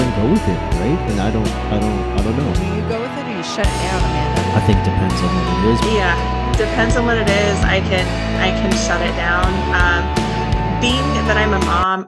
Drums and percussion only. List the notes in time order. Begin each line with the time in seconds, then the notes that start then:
0.36 closed hi-hat
0.72 kick, closed hi-hat
1.09 closed hi-hat
1.45 snare, closed hi-hat
1.82 closed hi-hat
2.18 kick, closed hi-hat
2.39 snare
2.55 kick, closed hi-hat
3.64 kick, crash
4.00 kick
4.36 snare, crash
4.73 kick
5.10 crash
5.82 snare, crash
6.54 kick, crash
6.90 kick
7.27 snare, crash
7.62 kick
7.98 crash
8.71 snare, crash
9.43 kick, crash
9.80 kick
10.16 snare, crash
10.52 kick
10.89 crash
11.61 snare, crash